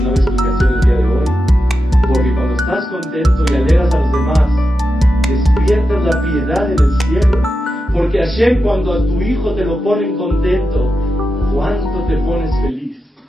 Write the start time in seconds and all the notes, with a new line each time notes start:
Already playing: F#1 F#3 A#3 E4 F#4 F#5
0.16 F#1 F#5, kick, closed hi-hat
0.27 cross-stick
0.38 A#5 E6, closed hi-hat
0.60 F#1 F#4 F#6, kick
0.82 B1 A3 B3 D4 B4, kick, closed hi-hat
1.04 D5
1.26 F#2 A5, closed hi-hat
1.48 B1 B4, kick, closed hi-hat
1.71 finger snap, closed hi-hat
1.92 B1 A5, kick, closed hi-hat
2.04 cross-stick
2.14 B4, closed hi-hat
2.36 D5
2.59 F#6, closed hi-hat
3.03 closed hi-hat
3.25 B1 E6, kick, closed hi-hat
3.47 B4, finger snap, closed hi-hat
3.69 B1 D5, kick, closed hi-hat
3.91 A5, closed hi-hat
4.13 C#2 B4 D6
4.24 B1
4.35 B1 B4, kick, closed hi-hat
4.57 D5
4.79 A5, closed hi-hat
5.01 B1 B4, kick, closed hi-hat
5.24 finger snap, closed hi-hat
5.45 B1 A5, kick, closed hi-hat
5.57 cross-stick
5.67 B4, closed hi-hat
5.90 D5
6.12 F#6, closed hi-hat
6.56 closed hi-hat
6.78 B1 E6, kick, closed hi-hat
7.00 B4, finger snap, closed hi-hat
7.22 B1 D5, kick, closed hi-hat
7.33 cross-stick
7.44 A5 E6
7.66 B4 F#6
7.88 G1 G3 D4 E4 G4 A4 B4
8.11 A4
8.32 D2 B4
8.54 G1 G4
8.99 G1 B4
9.21 G4
9.43 A4
9.65 G4 F#6
10.30 G1 E6
10.53 G4
10.75 G1 A4
10.97 B4
11.19 A1 G4 D6
11.30 G1
11.41 F#1 A#3 F#4
11.64 F#5
11.85 A#5
12.07 F#1 F#4
12.51 F#1 A#5